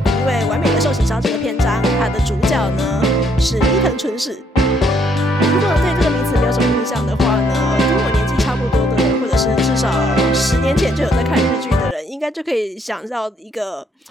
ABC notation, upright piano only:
X:1
M:4/4
L:1/8
Q:"Swing" 1/4=101
K:C
V:1 name="Upright piano"
[G,,_B,=B,Gf]3 z2 [B,Gf]2 z | [E,CAe]3 z [CA] z2 [CA] | [G,,B,G_d=d]3 z2 [B,G_d=d]2 z | [C,CGde]3 z2 [CGc]2 [C,CGe]- |
[C,CGe]2 z3 [CGB]2 [G,,A,B,Gd] |]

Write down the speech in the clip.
因为《完美的寿喜烧》这个篇章，它的主角呢是伊藤淳史。如果对这个名词没有什么印象的话呢，跟我年纪差不多的人，或者是至少十年前就有在看日剧的人，应该就可以想到一个